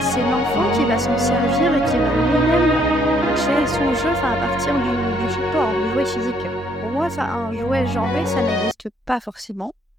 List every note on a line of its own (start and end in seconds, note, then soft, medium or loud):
0.08 1.82 F#1 medium
0.08 1.83 F#2 medium
0.08 0.97 A#4 soft
0.08 0.96 C#5 soft
0.08 0.97 F#5 soft
0.52 0.73 G#3 medium
0.76 0.97 A#3 medium
0.96 1.40 B3 medium
0.96 1.87 C#5 soft
0.96 1.87 F5 soft
1.41 1.86 C#4 medium
1.86 2.77 B1 soft
1.86 2.77 B2 soft
1.86 3.24 D#4 medium
1.86 2.75 B4 soft
1.86 2.77 D#5 soft
2.77 3.71 C#2 soft
2.77 3.71 C#3 soft
2.77 3.73 G#4 soft
2.77 3.71 B4 soft
2.77 3.71 D#5 soft
3.25 3.70 F4 medium
3.72 7.33 F#1 soft
3.72 7.33 F#2 soft
3.72 4.69 F4 medium
3.72 7.33 A#4 soft
3.72 7.36 C#5 soft
4.72 6.64 F#4 soft
7.56 8.33 F#1 soft
7.56 8.33 F#2 medium
7.56 7.78 A#3 soft
7.79 8.03 C#4 soft
8.01 8.25 F#4 soft
8.01 8.25 B4 medium
8.24 8.48 A#4 soft
8.28 8.50 C#5 medium
8.46 8.70 F#4 soft
8.46 8.71 D#5 medium